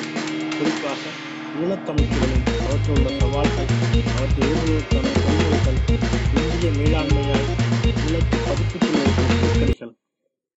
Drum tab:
RD |x-x-x-x---------|x-x-x-x-xxx-x-x-|x-x-x-x-x-xxxxx-|x-x-x-x-xxx-x-x-|
HH |xxxxxxxx--------|xxxxxxxxxxxxxxxx|xxxxxxxxxxxxxxxx|xxxxxxxxxxxxxxxx|
CP |----------------|----x-------x---|----x-------x---|----x-------x---|
SD |-o---o----------|-oo-oo------o-oo|-o--oo---ooooo--|-oo-oo------o-oo|
BD |----------------|o--o----o-o-----|o--o----o-----oo|o--o----o-o-----|

RD |x-x-x-x-xxxxxxx-|
HH |xxxxxxxxxxxxxxxx|
CP |----x-------x---|
SD |-o--oo--oooooo--|
BD |o--o----------oo|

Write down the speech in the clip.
குறிப்பாக ஈழத்தமிழ் சூழலில் அவற்றில் உள்ள சவால்கள் அவற்றை எதிர்கொள்வதற்கான பொறிமுறைகள் இந்திய மேலாண்மையாய் ஈழத்து பதிப்புச் எதிர்கொள்ளும் நெருக்கடிகள்